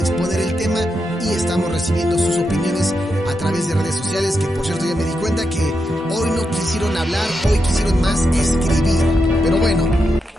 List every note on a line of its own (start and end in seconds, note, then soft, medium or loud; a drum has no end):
0.00 0.10 F2 medium
0.00 0.11 F2 medium
0.00 2.50 F3 medium
0.00 0.32 A3 medium
0.00 2.46 C4 medium
0.00 0.64 C4 medium
0.00 2.50 F4 medium
0.00 2.49 A4 medium
0.00 0.32 A4 soft
0.00 0.32 C5 soft
0.00 0.91 F5 soft
0.00 0.31 F5 soft
0.00 0.91 F6 soft
0.17 0.27 F3 soft
0.33 0.41 F2 soft
0.33 0.42 F2 medium
0.33 0.63 A3 soft
0.33 0.63 A4 soft
0.33 0.63 C5 soft
0.33 0.62 F5 soft
0.48 0.58 F2 medium
0.63 0.73 F2 medium
0.63 0.71 F2 soft
0.63 0.94 A3 soft
0.63 0.95 A4 medium
0.63 0.94 A4 medium
0.63 0.93 C5 soft
0.63 0.93 F5 soft
0.79 0.89 F2 medium
0.94 1.02 F2 soft
0.94 1.04 F3 soft
0.94 1.25 A3 soft
0.94 1.10 F4 medium
0.94 1.25 A4 soft
0.94 1.25 C5 soft
0.94 1.25 F5 soft
1.10 1.19 F3 medium
1.10 1.26 E4 medium
1.25 1.33 F2 soft
1.25 1.35 F2 medium
1.25 1.56 A3 soft
1.25 1.71 F4 medium
1.25 1.56 A4 medium
1.25 1.56 C5 soft
1.25 1.56 F5 medium
1.41 1.50 F2 soft
1.56 1.64 F2 medium
1.56 1.66 F3 medium
1.56 1.87 A3 soft
1.56 1.87 A4 soft
1.56 1.86 C5 soft
1.56 1.86 F5 soft
1.72 1.81 F2 medium
1.87 1.97 F2 medium
1.87 1.95 F2 soft
1.87 2.18 A3 soft
1.87 2.49 F4 medium
1.87 2.18 A4 soft
1.87 2.17 C5 soft
1.87 2.18 F5 soft
2.03 2.12 F2 soft
2.18 2.27 F2 medium
2.18 2.26 F2 soft
2.18 2.49 A3 soft
2.18 2.49 A4 soft
2.18 2.49 C5 soft
2.18 2.49 F5 soft
2.33 2.43 F3 medium
2.48 2.58 G2 medium
2.48 2.57 G2 medium
2.48 4.97 D3 medium
2.48 2.79 B3 soft
2.48 7.43 B3 medium
2.48 3.11 D4 medium
2.48 2.79 G4 soft
2.48 7.43 G4 medium
2.48 2.78 B4 soft
2.48 7.45 B4 medium
2.48 2.78 D5 soft
2.64 2.73 G3 soft
2.79 2.89 G2 medium
2.79 2.88 G2 soft
2.79 3.10 B3 soft
2.79 3.10 G4 soft
2.79 3.10 B4 soft
2.79 3.10 D5 soft
2.95 3.04 G2 medium
3.10 3.20 G2 medium
3.10 3.19 G2 soft
3.10 3.41 B3 soft
3.10 3.41 G4 soft
3.10 3.42 B4 medium
3.10 3.41 B4 soft
3.10 3.41 D5 soft
3.26 3.35 G2 medium
3.42 3.50 G2 soft
3.42 3.51 G3 soft
3.42 3.72 B3 soft
3.42 3.57 G4 medium
3.42 3.72 G4 soft
3.42 3.72 B4 soft
3.42 3.72 D5 soft
3.42 5.24 B5 soft
3.57 3.67 G3 medium
3.57 3.73 F4 medium
3.73 3.82 G2 medium
3.73 3.81 G2 soft
3.73 4.03 B3 soft
3.73 4.66 G4 medium
3.73 4.03 G4 soft
3.73 4.02 B4 soft
3.73 4.02 D5 soft
3.88 3.98 G2 medium
4.03 4.12 G2 soft
4.03 4.13 G3 soft
4.03 4.34 B3 soft
4.03 4.35 G4 soft
4.03 4.33 B4 soft
4.03 4.33 D5 soft
4.19 4.29 G2 soft
4.34 4.44 G2 medium
4.34 4.43 G2 soft
4.34 4.66 B3 soft
4.34 4.65 G4 soft
4.34 4.65 B4 soft
4.34 4.65 D5 soft
4.49 4.59 G2 soft
4.65 4.74 G2 medium
4.65 4.73 G2 soft
4.65 4.97 B3 soft
4.65 4.97 F4 medium
4.65 4.97 G4 soft
4.65 4.96 B4 soft
4.65 4.96 D5 soft
4.81 4.90 G3 soft
4.96 5.05 E2 medium
4.96 5.04 E2 soft
4.96 7.44 E3 medium
4.96 5.27 B3 soft
4.96 7.13 E4 medium
4.96 5.27 G4 soft
4.96 5.27 B4 soft
4.96 5.27 E5 soft
4.96 reverse cymbal soft
5.11 5.21 E3 soft
5.27 5.37 E2 soft
5.27 5.35 E2 soft
5.27 5.58 B3 soft
5.27 5.58 G4 soft
5.27 5.57 B4 soft
5.27 5.57 E5 soft
5.43 5.52 E2 soft
5.58 5.66 E2 soft
5.58 5.68 E2 medium
5.58 5.89 B3 soft
5.58 5.89 G4 soft
5.58 5.88 B4 soft
5.58 5.88 E5 soft
5.74 5.83 E2 medium
5.89 5.97 E2 soft
5.89 5.99 E3 soft
5.89 6.19 B3 soft
5.89 6.19 G4 soft
5.89 6.19 B4 soft
5.89 6.19 E5 soft
6.05 6.14 E3 medium
6.20 6.30 E2 soft
6.20 6.28 E2 soft
6.20 6.50 B3 soft
6.20 6.50 G4 soft
6.20 6.50 B4 soft
6.20 6.50 E5 soft
6.20 7.40 D6 soft
6.36 6.45 E2 soft
6.51 6.59 E2 soft
6.51 6.61 E3 soft
6.51 6.81 B3 soft
6.51 6.81 G4 soft
6.51 6.81 B4 soft
6.51 6.81 E5 soft
6.67 6.76 E2 medium
6.82 6.90 E2 soft
6.82 6.92 E2 medium
6.82 7.12 B3 soft
6.82 7.12 G4 soft
6.82 7.11 B4 soft
6.82 7.11 E5 soft
6.98 7.07 E2 soft
7.12 7.23 E2 soft
7.12 7.21 E2 soft
7.12 7.44 B3 soft
7.12 7.43 G4 soft
7.12 7.42 B4 soft
7.12 7.43 E5 soft
7.29 7.38 E3 soft
7.44 9.94 E1 medium
7.44 7.99 E1 medium
7.44 7.53 E2 medium
7.44 7.99 E2 medium
7.44 7.52 E3 soft
7.44 9.88 E3 medium
7.44 8.64 B3 medium
7.44 9.88 B3 medium
7.44 7.52 G4 soft
7.44 9.88 G4 medium
7.44 8.64 B4 medium
7.44 7.52 D5 soft
7.44 10.19 D5 medium
7.44 taiko medium
7.44 impact medium
7.60 7.69 E2 medium
7.75 7.85 E2 medium
7.75 7.83 E3 soft
7.75 7.83 G4 soft
7.75 7.83 D5 soft
7.91 8.01 E2 medium
7.91 taiko medium
8.06 8.61 E1 medium
8.06 8.61 E2 medium
8.06 8.16 E2 medium
8.06 8.14 E3 soft
8.06 8.14 G4 soft
8.06 8.14 D5 soft
8.06 9.88 D6 soft
8.23 8.32 E2 medium
8.37 8.47 E2 medium
8.37 8.46 E3 soft
8.37 8.46 G4 soft
8.37 8.46 D5 soft
8.37 taiko medium
8.53 8.62 E3 medium
8.68 9.23 E1 medium
8.68 9.23 E2 medium
8.68 8.78 E2 medium
8.68 8.77 E3 medium
8.68 9.92 E4 medium
8.68 8.77 G4 medium
8.68 8.76 D5 soft
8.68 9.92 E5 medium
8.68 taiko medium
8.84 8.93 E2 medium
8.99 9.08 E2 medium
8.99 9.08 E3 soft
8.99 9.08 G4 soft
8.99 9.07 D5 soft
9.14 9.24 E2 medium
9.14 taiko medium
9.30 9.85 E1 medium
9.30 9.39 E2 medium
9.30 9.85 E2 medium
9.30 9.38 E3 soft
9.30 9.39 G4 soft
9.30 9.38 D5 soft
9.46 9.55 E3 medium
9.61 9.70 E2 medium
9.61 9.70 E3 soft
9.61 9.70 G4 soft
9.61 9.69 D5 soft
9.76 9.86 E3 medium
9.91 10.19 D1 medium
9.91 10.19 D2 medium
9.91 10.01 D2 medium
9.91 10.00 F3 soft
9.91 10.19 F3 medium
9.91 10.19 A3 medium
9.91 10.19 F4 medium
9.91 10.00 A4 medium
9.91 10.00 D5 soft
9.91 10.19 F5 medium
9.91 taiko medium
10.08 10.17 D2 medium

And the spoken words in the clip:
exponer el tema y estamos recibiendo sus opiniones a través de redes sociales, que por cierto ya me di cuenta que hoy no quisieron hablar, hoy quisieron más escribir. Pero bueno,